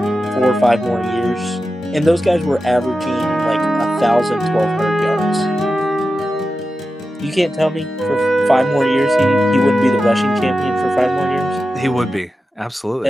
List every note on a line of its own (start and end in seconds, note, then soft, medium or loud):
0.00 0.83 G#2 medium
0.00 0.42 G#3 soft
0.00 0.91 B3 soft
0.00 0.22 D#4 soft
0.00 0.41 G#4 medium
0.23 0.62 D#4 soft
0.41 0.91 G#3 soft
0.41 0.57 G#4 medium
0.64 0.91 D#4 soft
0.82 2.01 F#2 medium
0.82 1.67 F#4 medium
1.03 2.21 A#3 soft
1.23 1.61 F#3 soft
1.42 1.82 C#4 medium
1.62 2.40 F#3 soft
1.82 2.60 C#4 soft
2.02 3.28 F#2 medium
2.22 3.28 A#3 soft
2.41 2.80 F#3 soft
2.61 3.00 C#4 medium
2.81 3.28 F#3 soft
2.81 4.00 D#4 medium
3.00 3.39 C#4 medium
3.20 4.39 E3 medium
3.39 4.58 C#4 soft
3.60 3.99 G#3 soft
3.80 4.19 D#4 medium
3.98 4.78 G#3 soft
3.98 4.39 G#4 medium
4.19 4.98 D#4 medium
4.38 5.58 E3 medium
4.38 4.80 F#4 medium
4.59 5.67 C#4 soft
4.78 5.17 G#3 soft
4.78 5.19 G#4 medium
4.99 5.38 D#4 medium
5.18 5.66 G#3 soft
5.18 5.61 F#4 medium
5.38 6.18 D#4 medium
5.58 6.79 D#3 medium
5.58 6.49 G4 medium
5.78 6.98 A#3 soft
5.98 6.38 G3 soft
6.19 6.58 D#4 soft
6.39 7.18 G3 soft
6.59 7.39 D#4 soft
6.79 10.29 D#3 medium
6.99 8.07 A#3 soft
7.19 7.58 G3 soft
7.39 7.78 D#4 soft
7.59 8.07 G3 soft
7.79 8.59 D#4 soft
7.98 9.18 G#2 medium
7.98 8.76 B4 medium
8.19 9.37 B3 soft
8.38 8.78 G#3 soft
8.59 8.97 D#4 soft
8.79 9.57 G#3 soft
8.79 10.01 B4 medium
8.98 9.77 D#4 soft
9.19 10.38 G#2 medium
9.38 10.46 B3 soft
9.58 9.98 G#3 soft
9.78 10.17 D#4 soft
9.99 10.46 G#3 soft
9.99 10.40 G#4 medium
10.18 10.46 D#4 medium
10.38 11.56 F#2 medium
10.38 12.10 F#4 medium
10.58 11.76 A#3 soft
10.77 11.17 F#3 soft
10.98 11.37 C#4 medium
11.18 11.97 F#3 soft
11.37 12.17 C#4 soft
11.57 12.17 F#2 medium
11.77 12.17 A#3 soft
11.98 12.17 F#3 soft